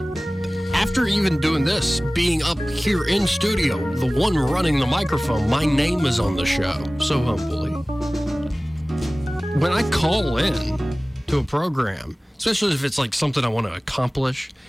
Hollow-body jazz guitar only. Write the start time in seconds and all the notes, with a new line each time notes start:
Already playing: D#3 A#3 C#4 F#4
1.43 D#3 A#3 C#4 F#4
1.81 D#3 A#3 C#4 F#4
2.56 G#3 C#4 D4
3.71 G#3 C#4 D4
4.47 G#3 C#4 D4
5.23 G#3 C#4 D4
5.61 G#3 C#4 D4
6.75 G#3 C#4 D4
7.12 D#3 A#3 C#4 F#4
8.26 G#3 C#4 D4
8.89 D#3 A#3 C#4 F#4
9.79 D#3 A#3 C#4 F#4
10.79 D#3 A#3 C#4 F#4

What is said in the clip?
After even doing this, being up here in studio, the one running the microphone, my name is on the show, so humbly. When I call in to a program, especially if it's like something I want to accomplish,